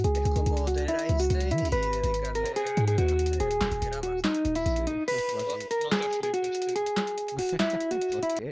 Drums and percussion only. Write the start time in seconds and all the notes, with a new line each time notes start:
0.04 closed hi-hat
0.15 closed hi-hat
0.25 closed hi-hat
0.36 closed hi-hat
0.46 closed hi-hat
0.57 closed hi-hat
0.67 closed hi-hat
0.78 closed hi-hat
0.88 closed hi-hat
0.99 closed hi-hat
1.09 closed hi-hat
1.20 closed hi-hat
1.30 closed hi-hat
1.40 closed hi-hat
1.51 closed hi-hat
1.58 closed hi-hat
1.65 closed hi-hat
1.72 closed hi-hat
1.83 closed hi-hat
1.93 closed hi-hat
2.04 closed hi-hat
2.14 closed hi-hat
2.25 closed hi-hat
2.35 closed hi-hat
2.46 closed hi-hat
2.56 closed hi-hat
2.67 closed hi-hat
2.77 closed hi-hat
2.87 closed hi-hat
2.98 closed hi-hat
3.08 closed hi-hat
3.19 closed hi-hat
3.26 closed hi-hat
3.33 closed hi-hat
3.40 closed hi-hat
3.51 closed hi-hat
3.61 snare, clap, closed hi-hat
3.72 closed hi-hat
3.82 closed hi-hat
3.93 closed hi-hat
4.03 closed hi-hat
4.24 snare, clap, closed hi-hat
4.34 closed hi-hat
4.45 closed hi-hat
4.55 closed hi-hat
4.66 closed hi-hat
4.76 closed hi-hat
4.87 closed hi-hat
5.08 closed hi-hat, crash
5.18 closed hi-hat
5.29 closed hi-hat
5.39 closed hi-hat
5.50 closed hi-hat
5.60 closed hi-hat
5.71 closed hi-hat
5.81 closed hi-hat
5.92 snare, clap, closed hi-hat
6.02 closed hi-hat
6.13 closed hi-hat
6.23 closed hi-hat
6.34 closed hi-hat
6.44 closed hi-hat
6.55 closed hi-hat
6.62 closed hi-hat
6.69 closed hi-hat
6.76 closed hi-hat
6.86 closed hi-hat
6.97 snare, clap, closed hi-hat
7.07 closed hi-hat
7.18 closed hi-hat
7.28 closed hi-hat
7.39 closed hi-hat, open hi-hat
7.49 closed hi-hat
7.60 snare, clap, closed hi-hat
7.70 closed hi-hat
7.80 closed hi-hat
7.91 closed hi-hat
8.01 closed hi-hat
8.12 closed hi-hat
8.23 closed hi-hat
8.30 closed hi-hat